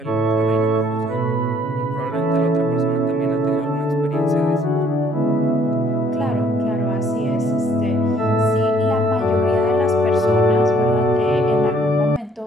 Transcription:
X:1
M:4/4
L:1/16
Q:1/4=59
K:A
V:1 name="Pipe organ"
[EAc]3 A B4 [CEA]6 A2 | [DEG]2 F D [G,B,E]12 | [Ae]4 [FAd]4 [FAd]6 d2 |]
V:2 name="Pipe organ" clef=bass
A,,4 B,,2 C,2 E,2 B,,2 C,2 D,2 | E,2 D,2 C,2 B,,2 A,,2 B,,2 C,2 G,,2 | A,,2 G,,2 F,,4 A,,2 B,,2 C,2 D,2 |]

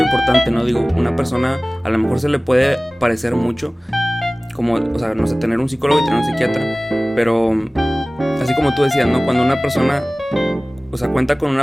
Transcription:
X:1
M:3/4
L:1/8
Q:"Swing" 1/4=140
K:F
V:1 name="Soprano saxophone"
g e z4 | c A z4 | _e c z4 | g f z4 |
z3 b ^g e- | e4 z2 | g B _d f g f | e f e c d _d |
c z4 z |]
V:2 name="Hollow-body jazz guitar"
z3 [B,EG] z2 | z3 [F,A,DG] z2 | z3 [F,C_EA] z2 | z4 [B,DAc] z |
[E,D^G^B] z2 [E,DGB]3 | [A,EGc] z [A,EGc] z3 | [_E,_DFG] z [E,DFG] z3 | [F,A,DG] z2 [F,A,DG] z2 |
[F,A,DG] z2 [F,A,DG] z2 |]
V:3 name="Upright bass" clef=bass
C,,2 D,,2 E,,2 | F,,6 | F,,6 | B,,,4- (3B,,, D,, _E,, |
E,,6 | A,,,4- (3A,,, E,, C,, | _E,,4 E,,2 | F,,4- F,, z |
C,,4- C,, z |]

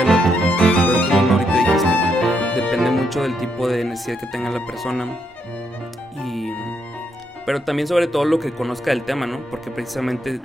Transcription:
X:1
M:3/4
L:1/16
Q:1/4=162
K:Bb
V:1 name="Violin"
a3 b c'2 d'2 e'3 f' | f3 g a2 b2 a3 c | d8 z4 | d3 e f2 g2 _a3 b- |
b3 c' b2 _g2 f3 e | d3 e f2 g2 a3 b- | b3 c' b2 _g2 f3 e | B12- |
B12 |]
V:2 name="Violin"
F2 A2 c2 F2 A2 c2 | D2 G2 G2 B,2 E2 F2 | B,2 D2 B2 A2 G2 F2 | z4 _A4 A4 |
z4 _G4 G4 | z4 F4 F4 | z4 _G4 G4 | F12- |
F12 |]
V:3 name="Viola"
A,2 C2 E2 A,2 C2 E2 | G,2 B,2 E2 G,2 C2 E2 | F,2 B,2 D2 F,2 B,2 D2 | z4 F4 F4 |
z4 E4 E4 | z4 D4 D4 | z4 E4 E4 | D12- |
D12 |]
V:4 name="Cello" clef=bass
F,,2 F,,2 F,,2 F,,2 F,,2 F,,2 | G,,2 G,,2 E,,2 E,,2 F,,2 F,,2 | B,,2 B,,2 B,,2 B,,2 B,,2 B,,2 | B,,4 z8 |
B,,4 z8 | B,,4 z8 | B,,4 z8 | B,,12- |
B,,12 |]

